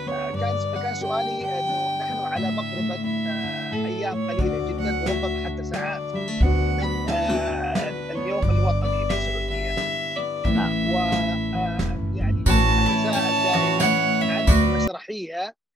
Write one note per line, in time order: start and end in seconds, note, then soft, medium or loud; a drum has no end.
0.00 0.32 D2 medium
0.00 1.39 D3 soft
0.00 1.68 D4 soft
0.00 0.31 F#4 soft
0.06 0.30 B3 soft
0.06 0.34 C#5 medium
0.33 2.32 G2 medium
0.33 0.77 D5 medium
0.74 2.08 B3 soft
0.74 1.02 F#5 medium
1.01 2.33 G4 medium
1.01 1.39 G5 medium
1.40 3.42 D3 soft
1.40 2.38 G5 medium
1.69 2.33 D4 soft
2.09 2.33 B3 soft
2.35 3.43 A2 medium
2.35 3.04 E5 medium
2.77 3.68 A3 soft
3.04 4.39 E4 soft
3.04 3.73 E5 medium
3.44 3.71 D3 soft
3.71 4.39 A2 medium
3.71 4.12 A4 medium
4.12 4.36 A3 soft
4.12 4.41 C#5 medium
4.38 6.40 D2 medium
4.38 5.69 D2 medium
4.38 5.46 D3 soft
4.38 4.78 A3 soft
4.38 5.73 D4 soft
4.38 5.07 F#4 medium
4.38 4.79 D5 medium
4.38 kick medium
4.38 closed hi-hat soft
4.79 6.13 A3 soft
4.79 5.09 F#5 medium
5.06 6.38 F#4 soft
5.06 5.47 E5 medium
5.06 snare medium
5.06 closed hi-hat soft
5.46 6.41 D3 soft
5.74 6.43 D4 soft
5.74 6.17 D5 medium
5.74 snare medium
5.74 closed hi-hat soft
6.13 6.28 G3 soft
6.13 6.43 E5 medium
6.28 6.41 A3 soft
6.40 7.71 D2 medium
6.40 8.42 D2 medium
6.40 7.47 D3 soft
6.40 6.82 B3 soft
6.40 7.76 D4 soft
6.40 7.08 F#4 medium
6.40 6.83 F#5 medium
6.40 kick medium
6.40 closed hi-hat soft
6.82 8.15 B3 soft
6.82 7.08 B5 medium
7.08 7.29 E4 medium
7.08 7.46 A5 medium
7.08 snare medium
7.08 closed hi-hat soft
7.29 8.44 F#4 soft
7.48 9.49 D3 soft
7.75 8.40 D4 soft
7.75 8.16 B4 medium
7.75 snare medium
7.75 closed hi-hat soft
8.15 8.40 B3 soft
8.15 8.44 C#5 medium
8.42 9.73 G1 medium
8.42 10.42 G2 medium
8.42 8.82 D5 medium
8.42 kick medium
8.42 closed hi-hat soft
8.82 10.17 B3 soft
8.82 9.11 D5 medium
9.10 10.42 G4 medium
9.10 9.48 E5 medium
9.10 snare medium
9.10 closed hi-hat soft
9.49 10.45 D3 soft
9.49 10.17 E5 medium
9.77 10.46 E4 soft
9.77 snare medium
9.77 closed hi-hat soft
10.16 10.42 B3 soft
10.16 10.46 D5 medium
10.44 11.75 A1 medium
10.44 12.45 A2 medium
10.44 11.52 E3 medium
10.44 10.85 A3 medium
10.44 11.79 C#4 soft
10.44 11.12 E4 medium
10.44 11.79 E5 medium
10.44 kick medium
10.44 closed hi-hat soft
10.87 12.20 A3 soft
11.12 12.47 E4 soft
11.12 snare medium
11.12 closed hi-hat soft
11.54 12.44 E3 soft
11.79 11.97 E1 medium
11.79 12.44 C#4 soft
11.79 snare medium
11.79 closed hi-hat soft
11.99 12.17 F#1 medium
12.19 12.32 G1 medium
12.19 12.44 A3 soft
12.32 12.45 A1 medium
12.45 12.85 A1 medium
12.45 14.48 A2 medium
12.45 13.53 E3 medium
12.45 13.80 A3 medium
12.45 13.14 C#4 medium
12.45 12.86 E4 medium
12.45 12.86 F#4 medium
12.45 14.43 C#5 loud
12.45 13.11 A5 loud
12.45 kick medium
12.45 ride soft
12.45 tambourine medium
12.86 13.52 E4 medium
12.86 13.54 E4 medium
13.13 14.21 C#4 medium
13.13 13.77 A5 loud
13.13 ride soft
13.13 tambourine medium
13.53 14.45 E3 medium
13.53 14.49 E4 medium
13.53 13.80 F#4 medium
13.80 14.45 A3 medium
13.80 14.46 E4 medium
13.80 14.23 F#5 medium
13.80 snare medium
13.80 ride soft
13.80 tambourine medium
14.21 14.46 C#4 medium
14.21 14.49 E5 medium
14.21 ride soft
14.47 14.86 D2 loud
14.47 14.88 D2 medium
14.47 14.88 A3 medium
14.47 14.87 F#4 medium
14.47 14.88 B4 medium
14.47 14.88 D5 medium
14.47 kick medium
14.47 ride soft
14.47 tambourine medium